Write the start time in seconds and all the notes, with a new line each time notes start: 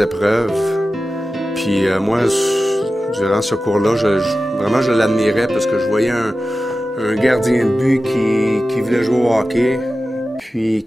Already playing: F3 D4 A4 C5
0.48 E3 G4
0.93 C4 E4
1.33 C4 E4 B4
1.76 B4
2.17 C4 E4 G4 B4
2.82 A4
3.03 B4
3.45 B4
3.84 D3 D5
4.24 C4
4.66 C4 F4 C5 D5
5.07 C5
5.43 D5
5.49 C4 F4 C5
6.31 B4
7.17 C3 A4
7.60 C4 G4
8.02 C4 E4 G4 C5
8.47 C5
8.84 B4
8.89 C4 E4 A4 C5
9.57 B4
9.80 C5
9.90 D5
9.94 C5
10.06 B4
10.11 C5
10.26 D5
10.35 E5